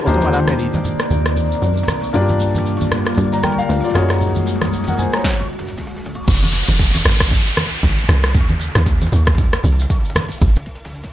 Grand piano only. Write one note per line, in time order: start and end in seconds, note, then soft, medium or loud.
0.06 2.09 A#3 medium
0.06 2.10 D4 medium
0.06 2.10 D#4 medium
0.06 2.10 G4 medium
0.06 2.11 C5 medium
2.13 3.91 A#3 medium
2.13 3.91 D4 medium
2.13 3.15 F4 medium
2.13 3.16 G4 medium
2.13 3.16 D5 medium
3.33 3.43 D5 medium
3.33 3.43 A#5 medium
3.43 3.58 A#4 medium
3.43 3.58 G5 medium
3.58 3.83 F5 medium
3.84 4.09 F4 medium
3.84 4.09 D5 medium
3.94 5.21 A#3 medium
3.94 5.22 D#4 medium
3.94 5.22 F#4 medium
3.94 5.22 G#4 medium
3.94 4.72 C#5 medium
4.88 4.98 A#4 medium
4.88 4.98 F#5 medium
4.99 5.13 C5 medium
4.99 5.13 G#5 medium
5.14 5.39 C#5 medium
5.14 5.38 A#5 medium